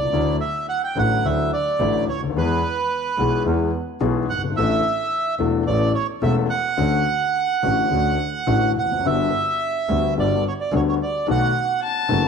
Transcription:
Already playing: C2 D5
0.05 C#2
0.11 D2 D3 F#3 A3 E4
0.41 E5
0.69 F#5
0.84 G5
0.96 A1 A2 D3 F#3 A3 E4 F#5
1.24 D2 D3 F#3 A3 E4 E5
1.53 D5
1.80 A1 A2 D3 F#3 A3 E4
2.08 D2 C#5
2.16 C#2
2.23 D2
2.30 D#2
2.36 E2 E3 G#3 B3 G#4 B4
3.18 B1 B2 E3 G#3 B3 G#4
3.45 E2 E3 G#3 B3 G#4
4.01 B1 B2 E3 G#3 B3 G#4
4.29 G1 F#5
4.36 F#1
4.44 G1
4.51 G#1
4.56 A1 A2 E3 A3 D4 A4 E5
5.39 E1 E2 E3 A3 D4 A4
5.67 A1 A2 E3 A3 C#4 A4 D5
5.95 C#5
6.22 E1 E2 E3 A3 C#4 A4 E5
6.50 F#5
6.77 D2 D3 A3 C#4 F#4
7.62 A1 A2 D3 A3 C#4 F#4
7.91 D2 D3 A3 C#4 F#4
8.47 A1 A2 D3 A3 C#4 F#4
8.77 F1 F#5
8.84 E2
8.91 F2
8.99 F#2
9.04 G1 G2 D3 G3 B3 F#4 E5
9.89 D2 D3 G3 B3 F#4
10.16 G1 G2 D3 G3 B3 F#4 D5
10.48 C#5
10.61 D5
10.72 D2 D3 G3 B3 F#4 C#5
10.89 C#5
11.03 D5
11.27 B1 B2 D#3 A3 B3 F#4 F#5
11.83 A5
12.09 F#1 F#2 D#3 A3 B3 F#4

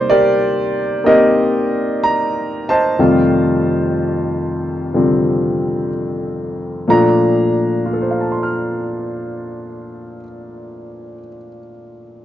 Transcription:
Already playing: C3 G3 A#3 D#4 G4 A#4 C5 D5
0.10 G4 A#4 D5
1.04 A#3 C4 D#4 G4 A#4 D#5
2.04 A#5
2.69 C5 D#5 A5
2.99 F2 C3 D#3 G3 A3 F4
4.93 C3 D3 F3 G3 C4
6.88 A#2 F3 A3 D4 A#5
7.86 F4
7.93 A4
8.02 C5
8.11 F5
8.21 A5
8.32 C6
8.43 F6

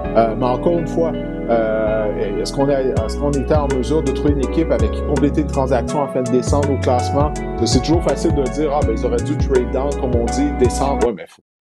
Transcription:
Already playing: G#3 B3 D4 C#5 D5
0.04 E1 D3 E3 F#3 G#3 D4 E4 G#4
0.41 D4
0.78 B3
1.14 D4
1.51 B3
1.87 E1 G#4
2.23 D4
2.60 G#4
2.97 B1 B2 B3 F#4 C#5, kick, closed hi-hat
3.33 F#4, closed hi-hat
3.54 B1 G#4, kick
3.63 A4
3.69 D4 G#4, cross-stick, closed hi-hat
4.06 G#3 C#4 D4 G#4, closed hi-hat
4.28 B1, kick
4.42 D4 B4, closed hi-hat
4.79 C#2 C#5, kick, closed hi-hat
5.16 C#3 F3 G#3 B3, cross-stick, closed hi-hat
5.53 G#4, closed hi-hat
5.88 E3 F#3 A3 F#4 C#5 E5, closed hi-hat
6.25 E3 A3 G#4 A4 E5, closed hi-hat
6.47 F#2, kick
6.63 E4, cross-stick, closed hi-hat
6.98 A4 F#5, closed hi-hat
7.20 F#1, kick
7.35 E3 A3 E4 G#4, closed hi-hat
7.57 A2
7.72 F#1 C#5, kick, closed hi-hat
7.93 kick
8.09 A1 A4, cross-stick, closed hi-hat
8.30 F#1, kick
8.46 C#5, closed hi-hat
8.82 B1 D3 G#3 B3 C#4 C#5, kick, closed hi-hat, swell
9.18 B2 G#4, closed hi-hat
9.40 B1, kick
9.54 D4 B4, cross-stick, closed hi-hat
9.92 G#4, closed hi-hat
10.13 B1, kick
10.27 D3 G#3 C#4 D4 F#5, closed hi-hat
10.64 B1 B4, kick, closed hi-hat
10.86 C#5
10.99 F#4 E5, cross-stick, closed hi-hat

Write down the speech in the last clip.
Euh, mais encore une fois, euh, est-ce qu'on est, qu'on était en mesure de trouver une équipe avec qui compléter une transaction afin de descendre au classement? C'est toujours facile de dire, ah, ben, ils auraient dû trade down, comme on dit, descendre. Oui, mais faut,